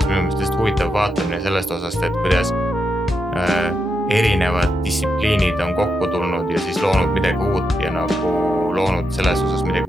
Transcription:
Already playing: tine electric piano G4 A#4
0.00 fingered electric bass C2, tine electric piano D4 D#4 G4 A#4, flugelhorn G4, kick, closed hi-hat
0.42 flugelhorn G4
0.77 kick, closed hi-hat
1.15 tine electric piano D4 D#4 G4, snare, closed hi-hat
1.19 tine electric piano C5
1.93 fingered electric bass A1, flugelhorn A#4, closed hi-hat
2.14 flugelhorn C5
2.31 fingered electric bass A#1, tine electric piano A#3 C#4 F4, flugelhorn C#5, kick, closed hi-hat
2.36 tine electric piano G#4
2.73 flugelhorn A#4
3.08 flugelhorn F4, kick, closed hi-hat
3.46 tine electric piano C4 C#4 F4, flugelhorn G4, snare, closed hi-hat
3.50 tine electric piano G#3
3.87 flugelhorn G#4
4.24 fingered electric bass C#2, closed hi-hat
4.61 fingered electric bass D2, tine electric piano C4 E4 F4, kick, closed hi-hat
4.66 tine electric piano A4
5.03 flugelhorn C5
5.24 flugelhorn D#5
5.39 flugelhorn D5, kick, closed hi-hat
5.62 flugelhorn D#5
5.77 tine electric piano C4 E4 F4
5.82 tine electric piano A4
6.00 flugelhorn D5
6.19 flugelhorn A#4
6.38 flugelhorn A4
6.55 fingered electric bass B1, flugelhorn G4, snare
6.76 flugelhorn A4, snare
6.93 fingered electric bass C2, string section D#3 A#3 D5, tine electric piano A#3 D4 D#4, flugelhorn A#4, kick, closed hi-hat
6.97 tine electric piano G4
7.33 flugelhorn F4
7.70 flugelhorn G4, kick, closed hi-hat
7.91 flugelhorn D#4
8.08 tine electric piano A#3 D#4 D5, snare, closed hi-hat
8.13 tine electric piano G4
8.86 fingered electric bass B1, closed hi-hat
9.23 fingered electric bass C2, tine electric piano A#3 D4 D#4, string section C4, flugelhorn G4, kick, closed hi-hat
9.27 tine electric piano F#4
9.34 tine electric piano G4
9.66 flugelhorn A#4

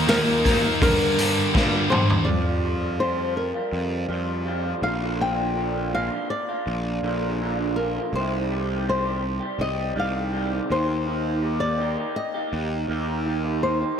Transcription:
Already playing: picked electric bass D#2
0.08 distorted electric guitar D#3 A#3 D#4, nylon-string guitar A#4, snare, open hi-hat
0.44 distorted electric guitar D#3 A#3 D#4, kick, snare, open hi-hat
0.82 distorted electric guitar G2 D3 G3, picked electric bass G2, nylon-string guitar A#4, kick, open hi-hat
1.18 distorted electric guitar G2 D3 G3, open hi-hat
1.54 distorted electric guitar G2 D3 G3, picked electric bass G2, kick, snare
1.90 distorted electric guitar G2 D3 G3, nylon-string guitar C5, mid tom
2.10 floor tom
2.25 picked electric bass F2, clean electric guitar F3 G3 C4, nylon-string guitar D5
2.29 clean electric guitar F4
2.63 clean electric guitar F3 G3 C4 F4
3.00 clean electric guitar F3 G3 C4 F4, nylon-string guitar C5
3.18 clean electric guitar G3 C4 F4
3.37 nylon-string guitar A#4, muted clean electric guitar stroke
3.54 clean electric guitar G3 C4 F4
3.72 picked electric bass F2
4.08 picked electric bass F2, clean electric guitar F3 G3 C4 F4
4.46 clean electric guitar F3 G3 C4 F4
4.64 clean electric guitar G3 C4 F4
4.82 picked electric bass A#1, clean electric guitar A#2 D3 A#3 D4 F4, nylon-string guitar F5
5.02 clean electric guitar A#3 D4 F4
5.20 clean electric guitar A#2 D3 A#3 D4 F4, nylon-string guitar G5
5.55 clean electric guitar D3 A#3 D4 F4
5.93 clean electric guitar A#2 D3 A#3 D4 F4, nylon-string guitar F5
6.12 clean electric guitar A#3 D4 F4
6.30 nylon-string guitar D5, muted clean electric guitar stroke
6.49 clean electric guitar A#3 D4 F4
6.67 picked electric bass A#1
7.03 picked electric bass A#1, clean electric guitar D3 A#3 D4 F4
7.40 clean electric guitar A#2 D3 A#3 D4 F4
7.58 clean electric guitar A#3 D4 F4
7.76 clean electric guitar D3 A#3 D4 F4, nylon-string guitar A#4
7.96 clean electric guitar A#3 D4 F4
8.13 picked electric bass C2, clean electric guitar C3 D#3 G3 C4 G4, nylon-string guitar C5
8.50 clean electric guitar D#3 G3 C4 G4
8.87 clean electric guitar C3 D#3 G3 C4 G4, nylon-string guitar C5
9.04 clean electric guitar G3 C4 G4
9.23 muted clean electric guitar stroke
9.40 clean electric guitar G3 C4 G4
9.59 picked electric bass C2, nylon-string guitar D#5
9.95 picked electric bass C2, clean electric guitar D#3 G3 C4 G4
9.99 nylon-string guitar F5
10.32 clean electric guitar C3 D#3 G3 C4 G4
10.51 clean electric guitar G3 C4 G4
10.69 picked electric bass D#2, clean electric guitar D#3 A#3 D#4 G4, nylon-string guitar C5
10.86 clean electric guitar A#3 D#4 G4
11.06 clean electric guitar D#3 A#3 D#4 G4
11.42 clean electric guitar D#3 A#3 D#4 G4
11.60 nylon-string guitar D5
11.79 clean electric guitar D#3 A#3 D#4 G4
11.97 clean electric guitar A#3 D#4 G4
12.16 nylon-string guitar D#5, muted clean electric guitar stroke
12.34 clean electric guitar A#3 D#4 G4
12.53 picked electric bass D#2
12.88 picked electric bass D#2, clean electric guitar D#3 A#3 D#4 G4
13.25 clean electric guitar D#3 A#3 D#4 G4
13.43 clean electric guitar A#3 D#4 G4
13.61 clean electric guitar D#3 A#3 D#4 G4, nylon-string guitar C5
13.81 clean electric guitar A#3 D#4 G4

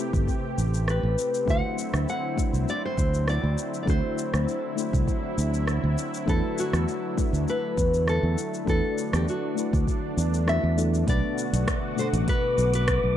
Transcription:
Already playing: analog synth pad C3 A3 C4 G4, fm electric piano A3 C4 E4, nylon-string guitar G4
0.00 fm electric piano G4 B4
0.13 fingered electric bass G1, kick, shaker
0.28 kick, shaker
0.58 fingered electric bass A1, shaker
0.74 shaker
0.88 nylon-string guitar B4, cross-stick, shaker
1.03 fingered electric bass A1
1.18 shaker
1.34 shaker
1.46 fingered electric bass D2, analog synth pad D3 F#3 E4, fm electric piano A3 D4 E4 F#4, kick, shaker
1.50 fm electric piano C5, nylon-string guitar F#5
1.79 shaker
1.94 fingered electric bass D2, cross-stick, shaker
2.08 nylon-string guitar F#5, shaker
2.36 fm electric piano A3 D4 E4 F#4 C5, kick, shaker
2.53 fingered electric bass C2, shaker
2.68 nylon-string guitar D5, shaker
2.85 nylon-string guitar C5
2.97 fingered electric bass D2, kick, shaker
3.14 shaker
3.28 nylon-string guitar D5, cross-stick, shaker
3.43 fingered electric bass D2
3.58 shaker
3.74 shaker
3.83 fm electric piano A3 D4, nylon-string guitar D5
3.87 fingered electric bass D2, fm electric piano E4 F#4 C5, nylon-string guitar C5, kick, shaker
4.18 shaker
4.34 fingered electric bass D2, cross-stick, shaker
4.48 shaker
4.76 fm electric piano A3 D4 E4 F#4 C5, shaker
4.93 fingered electric bass C2, kick, shaker
5.08 kick, shaker
5.38 fingered electric bass D2, shaker
5.54 shaker
5.68 cross-stick, shaker
5.84 fingered electric bass D2
5.98 shaker
6.14 shaker
6.26 fingered electric bass E2, fm electric piano A3 D4 E4 F#4 B4, analog synth pad A3, nylon-string guitar A4, kick, shaker
6.58 nylon-string guitar F#4, shaker
6.73 fingered electric bass E2, cross-stick, shaker
6.88 shaker
7.16 fm electric piano A3 D4 E4 F#4 B4, kick, shaker
7.33 fingered electric bass D2, shaker
7.48 nylon-string guitar B4, shaker
7.77 fingered electric bass E2, kick, shaker
7.94 shaker
8.08 nylon-string guitar A4, cross-stick, shaker
8.23 fingered electric bass E2
8.38 shaker
8.54 shaker
8.65 fingered electric bass E2, fm electric piano A3 D4 E4 F#4, analog synth pad D4, nylon-string guitar A4, kick, shaker
8.69 fm electric piano B4
8.98 shaker
9.13 fingered electric bass E2, nylon-string guitar G4, cross-stick, shaker
9.28 nylon-string guitar F#4, shaker
9.55 fm electric piano A3 D4 E4 F#4 B4, shaker
9.73 fingered electric bass D2, kick, shaker
9.87 kick, shaker
10.17 fingered electric bass E2, shaker
10.34 shaker
10.46 fm electric piano A3 D4 E4 F#4 B4, nylon-string guitar E5, cross-stick, shaker
10.64 fingered electric bass E2
10.77 fm electric piano A3 D4 E4 F#4 A4, shaker
10.94 shaker
11.06 fingered electric bass B1, analog synth pad B2 D3 A3 F#4, fm electric piano A3 B3 D4 F#4 B4, nylon-string guitar D5, synth texture D6, kick, closed hi-hat, shaker
11.38 shaker
11.53 fingered electric bass B1, closed hi-hat, shaker
11.68 kick, cross-stick, closed hi-hat, shaker
11.96 fm electric piano B2 A3 D4 F#4 A4, nylon-string guitar C5, shaker
12.13 fingered electric bass A1, closed hi-hat, shaker
12.28 nylon-string guitar B4, kick, closed hi-hat, shaker
12.58 fingered electric bass B1, shaker
12.73 nylon-string guitar B4, closed hi-hat, shaker
12.88 kick, cross-stick, closed hi-hat, shaker
13.04 fingered electric bass B1

